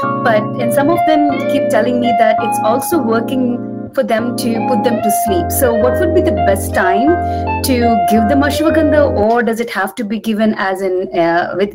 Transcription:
Already playing: C#5
0.02 A#2 C3 G#3 D4 F4
0.60 D5
0.95 F5
1.29 A#2 G#3 C4 D4 F4 D5
2.04 F5
2.38 A#2 G#3 C4 D4 F4 G#5
2.92 A#2 G#3 C4 D4 F4
4.18 A#2 G#3 C4 D4 F4
4.55 G#5
4.91 F5
5.27 F2 A3 C4 D#4 G4
5.64 D#5
5.81 F2 A3 C4 D#4 G4
6.37 F5
6.73 F5
7.07 F2 A3 C4 D#4 G4
7.47 A5
7.82 F5
8.15 F2 A3 C4 D#4 G4
8.53 D#5
8.70 F2 A3 C4 D#4 G4

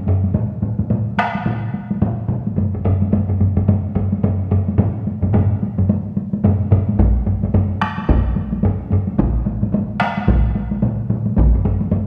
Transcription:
0.07 taiko low-mid, taiko high
0.24 taiko high
0.34 taiko mid, taiko high
0.62 taiko mid, taiko high
0.79 taiko mid, taiko high
0.90 taiko mid, taiko high
1.18 taiko rim, taiko high
1.35 taiko high
1.46 taiko mid, taiko high
1.74 taiko high
1.91 taiko high
2.02 taiko mid, taiko high
2.28 taiko mid, taiko high
2.47 taiko high
2.57 taiko low-mid, taiko high
2.74 taiko low-mid
2.85 taiko low-mid, taiko high
3.02 taiko high
3.12 taiko low-mid, taiko high
3.29 taiko low-mid
3.41 taiko low-mid, taiko high
3.57 taiko low-mid, taiko high
3.68 taiko low-mid, taiko high
3.95 taiko low-mid, taiko high
4.12 taiko high
4.23 taiko low-mid, taiko high
4.51 taiko low-mid, taiko high
4.68 taiko high
4.78 taiko low-mid, taiko mid, taiko high
5.07 taiko high
5.23 taiko low-mid, taiko mid, taiko high
5.33 taiko low-mid, taiko mid, taiko high
5.63 taiko high
5.78 taiko low-mid, taiko mid, taiko high
5.89 taiko high
6.17 taiko high
6.33 taiko high
6.44 taiko low-mid, taiko mid, taiko high
6.71 taiko low-mid, taiko mid, taiko high
6.89 taiko high
6.99 taiko, taiko low-mid, taiko high
7.26 taiko low-mid, taiko high
7.43 taiko low-mid, taiko high
7.54 taiko low-mid, taiko high
7.82 taiko rim, taiko high
7.98 taiko high
8.09 taiko, taiko low-mid, taiko high
8.36 taiko high
8.52 taiko high
8.63 taiko low-mid, taiko high
8.90 taiko low-mid, taiko high
9.07 taiko high
9.18 taiko, taiko mid, taiko high
9.46 taiko mid, taiko high
9.62 taiko mid, taiko high
9.72 taiko mid, taiko high
10.00 taiko rim, taiko high
10.17 taiko high
10.27 taiko, taiko mid, taiko high
10.55 taiko high
10.71 taiko high
10.82 taiko mid, taiko high
11.10 taiko mid, taiko high
11.26 taiko high
11.37 taiko, taiko low-mid, taiko high
11.54 taiko low-mid
11.65 taiko low-mid, taiko high
11.81 taiko high
11.91 taiko low-mid, taiko high

